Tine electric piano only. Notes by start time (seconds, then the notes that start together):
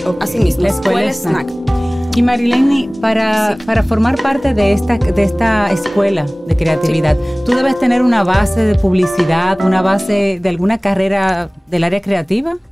Already playing: F3 C4 D4 E4 A4 B4 C5
0.02 D4 B4
0.70 C4 A4
1.27 B3 G4
1.68 B3 G4
2.10 G3 B3 D4
2.51 G3 E4
4.11 A#4
4.18 D4 B4
4.60 B3 G4
5.02 F3 C4 E4 F4 C5
5.70 D4 B4
6.68 F4 C5
7.53 F4 C5
8.35 G4 D5
9.03 F4 D5
9.59 G3 B3 D4 G4 E5